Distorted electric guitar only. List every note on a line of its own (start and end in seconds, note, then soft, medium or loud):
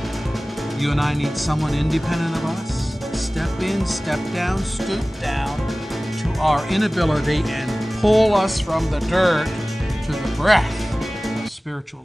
0.03 0.10 G3 loud
0.12 0.18 D4 medium
0.35 0.78 C#4 medium
0.79 0.91 G4 medium
1.01 1.13 A4 medium
1.24 1.35 C#4 medium
1.37 1.44 D4 loud
2.03 2.10 C#4 loud
2.13 2.34 C#4 medium
2.35 2.45 G3 medium
2.48 2.69 C#4 medium
2.69 2.79 A3 medium
2.79 2.91 D4 medium
3.01 3.13 A3 medium
3.14 3.21 G4 medium
3.46 3.58 A3 medium
3.58 3.66 G3 loud
3.68 3.74 D4 medium
3.90 4.34 C#4 medium
4.34 4.47 G4 medium
4.57 4.69 A4 medium
4.79 4.91 C#4 medium
4.92 4.99 D4 loud
5.58 5.66 C#4 loud
5.69 5.90 C#4 medium
5.90 6.00 G3 medium
6.03 6.24 C#4 medium
6.25 6.34 A3 medium
6.35 6.47 D4 medium
6.57 6.68 A3 medium
6.69 6.77 G4 medium
7.01 7.13 A3 medium
7.14 7.21 G3 loud
7.24 7.30 D4 medium
7.46 7.89 C#4 medium
7.90 8.02 G4 medium
8.12 8.24 A4 medium
8.35 8.46 C#4 medium
8.47 8.55 D4 loud
9.14 9.22 C#4 loud
9.24 9.45 C#4 medium
9.46 9.55 G3 medium
9.58 9.79 C#4 medium
9.80 9.90 A3 medium
9.90 10.02 D4 medium
10.12 10.24 A3 medium
10.25 10.33 G4 medium
10.57 10.69 A3 medium
10.69 10.77 G3 loud
10.79 10.85 D4 medium
11.01 11.45 C#4 medium